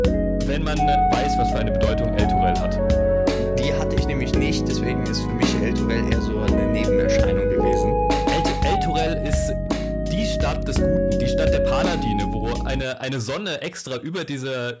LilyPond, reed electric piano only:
\new Staff \with { instrumentName = "Reed electric piano" } { \time 6/8 \key fis \dorian \tempo 4. = 56 << { r2. | r2 b''4 | r2. | r2. |
r2. | r2. | } \\ { <fis a cis' dis' fis' gis'>4 r8 <fis a cis' dis' gis'>4 r8 | <fis a cis' dis' gis'>4 r8 <fis a cis' dis' a'>4 r8 | <fis gis b dis' gis'>4 r8 <fis gis b dis' gis'>4 r8 | <fis gis b dis' ais' b'>4 r8 <fis gis b dis' a' b'>4 r8 |
<fis a cis' dis' gis'>4 r8 <fis a cis' dis' fis'>4 r8 | <fis a cis' dis' fis'>4 r8 <fis a cis' dis' gis'>4 r8 | } >> }